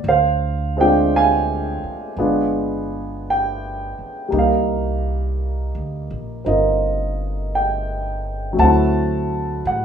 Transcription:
0, 0, Header, 1, 4, 480
1, 0, Start_track
1, 0, Tempo, 1067616
1, 15, Time_signature, 4, 2, 24, 8
1, 4426, End_track
2, 0, Start_track
2, 0, Title_t, "Grand piano"
2, 0, Program_c, 0, 0
2, 0, Control_c, 0, 64, 127
2, 21, Control_c, 0, 64, 0
2, 38, Note_on_c, 0, 77, 72
2, 40, Note_on_c, 0, 72, 49
2, 100, Control_c, 0, 64, 127
2, 338, Note_off_c, 0, 77, 0
2, 345, Note_on_c, 0, 56, 49
2, 350, Note_on_c, 0, 60, 48
2, 359, Note_on_c, 0, 62, 47
2, 363, Note_on_c, 0, 79, 76
2, 365, Note_on_c, 0, 65, 62
2, 508, Note_off_c, 0, 79, 0
2, 523, Note_on_c, 0, 77, 57
2, 523, Note_on_c, 0, 80, 80
2, 969, Note_off_c, 0, 72, 0
2, 975, Note_off_c, 0, 56, 0
2, 977, Note_off_c, 0, 60, 0
2, 980, Note_off_c, 0, 62, 0
2, 980, Note_off_c, 0, 65, 0
2, 981, Control_c, 0, 64, 0
2, 982, Note_on_c, 0, 56, 46
2, 982, Note_on_c, 0, 59, 48
2, 987, Note_on_c, 0, 62, 46
2, 987, Note_on_c, 0, 65, 55
2, 1070, Control_c, 0, 64, 127
2, 1452, Note_off_c, 0, 77, 0
2, 1452, Note_off_c, 0, 80, 0
2, 1485, Note_on_c, 0, 79, 71
2, 1926, Note_on_c, 0, 55, 43
2, 1936, Note_on_c, 0, 58, 39
2, 1944, Note_off_c, 0, 56, 0
2, 1944, Note_off_c, 0, 59, 0
2, 1946, Control_c, 0, 64, 0
2, 1947, Note_off_c, 0, 62, 0
2, 1947, Note_off_c, 0, 65, 0
2, 1948, Note_on_c, 0, 63, 43
2, 1969, Note_off_c, 0, 79, 0
2, 1970, Note_on_c, 0, 70, 42
2, 1972, Note_on_c, 0, 77, 57
2, 2017, Control_c, 0, 64, 127
2, 2749, Note_off_c, 0, 77, 0
2, 2897, Note_off_c, 0, 63, 0
2, 2897, Note_off_c, 0, 70, 0
2, 2898, Note_on_c, 0, 60, 34
2, 2903, Note_on_c, 0, 63, 34
2, 2909, Note_on_c, 0, 65, 41
2, 2910, Note_on_c, 0, 75, 52
2, 2920, Note_on_c, 0, 70, 40
2, 3365, Note_off_c, 0, 75, 0
2, 3395, Note_on_c, 0, 79, 63
2, 3834, Note_on_c, 0, 54, 49
2, 3848, Note_off_c, 0, 79, 0
2, 3849, Note_off_c, 0, 70, 0
2, 3850, Note_off_c, 0, 55, 0
2, 3851, Note_on_c, 0, 57, 43
2, 3855, Note_off_c, 0, 58, 0
2, 3856, Note_off_c, 0, 60, 0
2, 3859, Note_off_c, 0, 63, 0
2, 3862, Note_off_c, 0, 65, 0
2, 3864, Control_c, 0, 64, 0
2, 3864, Note_on_c, 0, 81, 79
2, 3866, Note_on_c, 0, 78, 59
2, 3868, Note_on_c, 0, 60, 43
2, 3883, Note_on_c, 0, 64, 55
2, 3952, Control_c, 0, 64, 127
2, 4320, Note_off_c, 0, 81, 0
2, 4341, Note_off_c, 0, 78, 0
2, 4348, Note_on_c, 0, 78, 64
2, 4426, Note_off_c, 0, 54, 0
2, 4426, Note_off_c, 0, 57, 0
2, 4426, Note_off_c, 0, 60, 0
2, 4426, Note_off_c, 0, 64, 0
2, 4426, Note_off_c, 0, 78, 0
2, 4426, End_track
3, 0, Start_track
3, 0, Title_t, "Upright bass"
3, 0, Program_c, 1, 32
3, 18, Note_on_c, 1, 38, 64
3, 808, Note_off_c, 1, 38, 0
3, 974, Note_on_c, 1, 31, 53
3, 1771, Note_off_c, 1, 31, 0
3, 1943, Note_on_c, 1, 36, 68
3, 2565, Note_off_c, 1, 36, 0
3, 2584, Note_on_c, 1, 38, 51
3, 2731, Note_off_c, 1, 38, 0
3, 2745, Note_on_c, 1, 34, 53
3, 2891, Note_off_c, 1, 34, 0
3, 2905, Note_on_c, 1, 31, 63
3, 3842, Note_off_c, 1, 31, 0
3, 3860, Note_on_c, 1, 38, 67
3, 4319, Note_off_c, 1, 38, 0
3, 4340, Note_on_c, 1, 45, 63
3, 4426, Note_off_c, 1, 45, 0
3, 4426, End_track
4, 0, Start_track
4, 0, Title_t, "Muted upright bass strokes"
4, 826, Note_on_c, 9, 29, 30
4, 871, Note_off_c, 9, 29, 0
4, 1792, Note_on_c, 9, 29, 30
4, 1837, Note_off_c, 9, 29, 0
4, 4426, End_track
0, 0, End_of_file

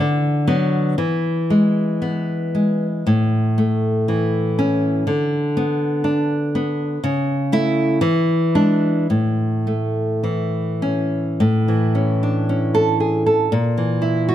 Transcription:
0, 0, Header, 1, 2, 480
1, 0, Start_track
1, 0, Key_signature, 3, "major"
1, 0, Tempo, 986842
1, 479, Time_signature, 2, 2, 24, 8
1, 479, Tempo, 1034483
1, 1919, Tempo, 981997
1, 3839, Tempo, 1083032
1, 4319, Tempo, 1153846
1, 5279, Tempo, 1073345
1, 5759, Tempo, 1032702
1, 6627, End_track
2, 0, Start_track
2, 0, Title_t, "Nylon-string guitar"
2, 0, Program_c, 0, 24
2, 0, Note_on_c, 0, 50, 82
2, 231, Note_on_c, 0, 54, 49
2, 231, Note_on_c, 0, 59, 75
2, 457, Note_off_c, 0, 59, 0
2, 458, Note_off_c, 0, 54, 0
2, 462, Note_off_c, 0, 50, 0
2, 476, Note_on_c, 0, 52, 72
2, 720, Note_on_c, 0, 56, 57
2, 958, Note_on_c, 0, 59, 63
2, 1198, Note_off_c, 0, 56, 0
2, 1204, Note_on_c, 0, 56, 49
2, 1350, Note_off_c, 0, 59, 0
2, 1429, Note_off_c, 0, 52, 0
2, 1444, Note_on_c, 0, 45, 66
2, 1447, Note_off_c, 0, 56, 0
2, 1682, Note_on_c, 0, 57, 56
2, 1916, Note_on_c, 0, 52, 50
2, 2162, Note_on_c, 0, 61, 69
2, 2379, Note_off_c, 0, 45, 0
2, 2396, Note_off_c, 0, 52, 0
2, 2398, Note_on_c, 0, 50, 73
2, 2400, Note_off_c, 0, 57, 0
2, 2402, Note_off_c, 0, 61, 0
2, 2642, Note_on_c, 0, 59, 61
2, 2874, Note_on_c, 0, 62, 72
2, 3117, Note_off_c, 0, 59, 0
2, 3123, Note_on_c, 0, 59, 60
2, 3256, Note_off_c, 0, 62, 0
2, 3332, Note_off_c, 0, 50, 0
2, 3356, Note_off_c, 0, 59, 0
2, 3360, Note_on_c, 0, 49, 79
2, 3598, Note_on_c, 0, 57, 61
2, 3601, Note_on_c, 0, 64, 93
2, 3822, Note_off_c, 0, 57, 0
2, 3823, Note_off_c, 0, 64, 0
2, 3828, Note_off_c, 0, 49, 0
2, 3836, Note_on_c, 0, 52, 81
2, 4076, Note_on_c, 0, 56, 52
2, 4076, Note_on_c, 0, 62, 70
2, 4303, Note_off_c, 0, 56, 0
2, 4303, Note_off_c, 0, 62, 0
2, 4304, Note_off_c, 0, 52, 0
2, 4319, Note_on_c, 0, 45, 64
2, 4556, Note_on_c, 0, 57, 49
2, 4792, Note_on_c, 0, 52, 48
2, 5036, Note_on_c, 0, 61, 58
2, 5263, Note_off_c, 0, 45, 0
2, 5276, Note_off_c, 0, 52, 0
2, 5276, Note_off_c, 0, 61, 0
2, 5277, Note_on_c, 0, 45, 70
2, 5279, Note_off_c, 0, 57, 0
2, 5402, Note_on_c, 0, 52, 47
2, 5521, Note_on_c, 0, 61, 54
2, 5647, Note_on_c, 0, 62, 51
2, 5759, Note_off_c, 0, 61, 0
2, 5765, Note_on_c, 0, 61, 53
2, 5882, Note_on_c, 0, 69, 78
2, 6000, Note_off_c, 0, 69, 0
2, 6002, Note_on_c, 0, 68, 45
2, 6120, Note_off_c, 0, 52, 0
2, 6122, Note_off_c, 0, 68, 0
2, 6123, Note_on_c, 0, 69, 56
2, 6218, Note_off_c, 0, 45, 0
2, 6240, Note_off_c, 0, 69, 0
2, 6241, Note_off_c, 0, 61, 0
2, 6241, Note_off_c, 0, 62, 0
2, 6242, Note_on_c, 0, 46, 68
2, 6361, Note_on_c, 0, 52, 50
2, 6473, Note_on_c, 0, 64, 60
2, 6598, Note_on_c, 0, 66, 60
2, 6627, Note_off_c, 0, 46, 0
2, 6627, Note_off_c, 0, 52, 0
2, 6627, Note_off_c, 0, 64, 0
2, 6627, Note_off_c, 0, 66, 0
2, 6627, End_track
0, 0, End_of_file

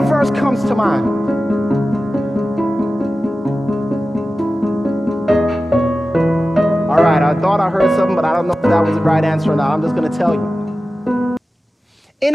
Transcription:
0, 0, Header, 1, 2, 480
1, 0, Start_track
1, 0, Key_signature, 4, "minor"
1, 0, Tempo, 854701
1, 963, Time_signature, 4, 2, 24, 8
1, 1446, Tempo, 879765
1, 1926, Tempo, 923077
1, 2885, Key_signature, 4, "major"
1, 2886, Tempo, 859599
1, 3366, Tempo, 832178
1, 4806, Tempo, 806452
1, 6422, End_track
2, 0, Start_track
2, 0, Title_t, "Felt piano"
2, 0, Program_c, 0, 0
2, 0, Control_c, 0, 64, 127
2, 0, Note_on_c, 0, 49, 58
2, 0, Note_on_c, 0, 56, 43
2, 0, Note_on_c, 0, 61, 43
2, 0, Note_on_c, 0, 64, 50
2, 0, Note_on_c, 0, 68, 60
2, 0, Note_on_c, 0, 73, 57
2, 0, Note_on_c, 0, 75, 78
2, 0, Note_on_c, 0, 76, 71
2, 112, Note_off_c, 0, 56, 0
2, 120, Note_on_c, 0, 56, 49
2, 226, Note_off_c, 0, 61, 0
2, 234, Note_on_c, 0, 61, 44
2, 348, Note_off_c, 0, 56, 0
2, 356, Note_on_c, 0, 56, 44
2, 459, Note_off_c, 0, 64, 0
2, 474, Note_on_c, 0, 64, 43
2, 581, Note_off_c, 0, 56, 0
2, 590, Note_on_c, 0, 56, 45
2, 710, Note_off_c, 0, 61, 0
2, 718, Note_on_c, 0, 61, 47
2, 833, Note_off_c, 0, 56, 0
2, 841, Note_on_c, 0, 56, 45
2, 949, Note_off_c, 0, 49, 0
2, 957, Note_on_c, 0, 49, 54
2, 1073, Note_off_c, 0, 56, 0
2, 1081, Note_on_c, 0, 56, 39
2, 1194, Note_off_c, 0, 61, 0
2, 1202, Note_on_c, 0, 61, 43
2, 1314, Note_off_c, 0, 56, 0
2, 1322, Note_on_c, 0, 56, 39
2, 1417, Note_off_c, 0, 64, 0
2, 1447, Note_on_c, 0, 64, 49
2, 1555, Note_off_c, 0, 56, 0
2, 1563, Note_on_c, 0, 56, 40
2, 1672, Note_off_c, 0, 61, 0
2, 1680, Note_on_c, 0, 61, 40
2, 1799, Note_off_c, 0, 56, 0
2, 1807, Note_on_c, 0, 56, 36
2, 1916, Note_off_c, 0, 49, 0
2, 1924, Note_on_c, 0, 49, 47
2, 2037, Note_off_c, 0, 56, 0
2, 2044, Note_on_c, 0, 56, 43
2, 2155, Note_off_c, 0, 61, 0
2, 2163, Note_on_c, 0, 61, 37
2, 2279, Note_off_c, 0, 56, 0
2, 2286, Note_on_c, 0, 56, 40
2, 2381, Note_off_c, 0, 76, 0
2, 2385, Note_off_c, 0, 73, 0
2, 2387, Note_off_c, 0, 64, 0
2, 2411, Note_on_c, 0, 64, 39
2, 2526, Note_off_c, 0, 56, 0
2, 2534, Note_on_c, 0, 56, 39
2, 2643, Note_off_c, 0, 61, 0
2, 2651, Note_on_c, 0, 61, 39
2, 2758, Note_off_c, 0, 56, 0
2, 2766, Note_on_c, 0, 56, 36
2, 2863, Note_off_c, 0, 49, 0
2, 2873, Note_off_c, 0, 64, 0
2, 2875, Note_off_c, 0, 75, 0
2, 2875, Note_on_c, 0, 75, 82
2, 2878, Note_off_c, 0, 61, 0
2, 2879, Note_off_c, 0, 56, 0
2, 2881, Note_on_c, 0, 40, 49
2, 2882, Note_off_c, 0, 68, 0
2, 2882, Note_on_c, 0, 68, 55
2, 2892, Control_c, 0, 64, 0
2, 2977, Control_c, 0, 64, 127
2, 3121, Note_on_c, 0, 73, 68
2, 3122, Note_on_c, 0, 47, 43
2, 3130, Note_off_c, 0, 75, 0
2, 3358, Note_on_c, 0, 52, 48
2, 3358, Note_on_c, 0, 71, 66
2, 3368, Note_off_c, 0, 73, 0
2, 3597, Note_on_c, 0, 75, 69
2, 3603, Note_on_c, 0, 56, 43
2, 3610, Note_off_c, 0, 71, 0
2, 3821, Note_off_c, 0, 68, 0
2, 3831, Note_off_c, 0, 52, 0
2, 3836, Note_on_c, 0, 76, 80
2, 3840, Note_on_c, 0, 52, 44
2, 3841, Note_on_c, 0, 68, 57
2, 3848, Note_off_c, 0, 75, 0
2, 4058, Note_off_c, 0, 47, 0
2, 4313, Note_on_c, 0, 73, 75
2, 4323, Note_on_c, 0, 59, 45
2, 4334, Note_off_c, 0, 76, 0
2, 4540, Note_off_c, 0, 56, 0
2, 4778, Note_off_c, 0, 52, 0
2, 4778, Note_off_c, 0, 68, 0
2, 4779, Note_off_c, 0, 40, 0
2, 4789, Note_off_c, 0, 59, 0
2, 4795, Note_on_c, 0, 71, 66
2, 4797, Note_on_c, 0, 44, 58
2, 4802, Note_on_c, 0, 63, 51
2, 4812, Control_c, 0, 64, 0
2, 4813, Note_off_c, 0, 73, 0
2, 4907, Control_c, 0, 64, 127
2, 5038, Note_on_c, 0, 51, 47
2, 5280, Note_on_c, 0, 56, 51
2, 5521, Note_on_c, 0, 59, 47
2, 5742, Note_off_c, 0, 71, 0
2, 5746, Note_off_c, 0, 63, 0
2, 5758, Note_off_c, 0, 56, 0
2, 5767, Note_on_c, 0, 56, 49
2, 5982, Note_off_c, 0, 51, 0
2, 6231, Note_off_c, 0, 59, 0
2, 6240, Note_on_c, 0, 59, 54
2, 6422, Note_off_c, 0, 44, 0
2, 6422, Note_off_c, 0, 56, 0
2, 6422, Note_off_c, 0, 59, 0
2, 6422, End_track
0, 0, End_of_file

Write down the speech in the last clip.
verse comes to mind? All right, I thought I heard something, but I don't know if that was the right answer or not. I'm just going to tell you. In